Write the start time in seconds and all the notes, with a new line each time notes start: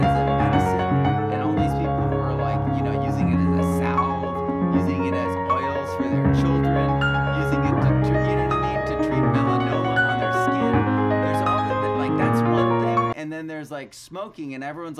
0.02 C#2 F5
0.15 G#4
0.27 C#5 F5
0.40 G#2
0.53 F#2 F#5
0.66 A#4
0.79 C#5 F#5
0.91 C#3
1.04 G#2 F#5
1.18 A4
1.31 C5 F#5
1.44 D#3
1.57 C#2 F5
1.70 G#4
1.84 C#5 F5
1.98 G#2
2.12 C#5
2.26 G#4
2.39 C#5 F5
2.53 G#2
2.67 C#4 F5
2.80 G#4
2.94 C#5 F5
3.07 G#2
3.20 F2
3.33 C#4
3.46 G#4
3.59 C#5
3.72 G#4
3.85 G#5
3.97 C#6
4.10 G#5
4.23 C#5
4.35 G#4
4.48 C#4
4.61 F3
4.74 F#2
4.87 C#4
4.99 A#4
5.12 C#5
5.25 A#4
5.36 A#5
5.50 C#6
5.63 A#5
5.75 C#5
5.88 A#4
6.00 C#4
6.12 C#3
6.25 C#2
6.38 C#4
6.50 G#4
6.63 F5
6.76 C#5
6.88 G#5
7.01 F6
7.14 G#5
7.27 C#5
7.39 G#4
7.52 C#4
7.65 G#2
7.77 C2
7.89 D#4
8.02 G#4
8.14 D#5
8.27 G#4
8.39 G#5
8.51 D#6
8.63 G#5
8.75 D#5
8.86 G#4
8.99 D#4
9.11 C3
9.23 A#2
9.35 C#4
9.47 F#4
9.60 F#5
9.72 C#5
9.85 F#5
9.96 F#6
10.09 F#5
10.22 C#5
10.34 F#4
10.47 C#4
10.60 A#3
10.73 G#2
10.86 C4
10.98 G#4
11.10 D#5
11.23 C5
11.34 G#5
11.46 D#6
11.58 G#5
11.70 C5
11.82 G#4
11.95 C4
12.08 D#3
12.21 A#2
12.32 A#3
12.45 F4
12.57 C#5
12.70 A#4
12.83 F5
12.97 C#6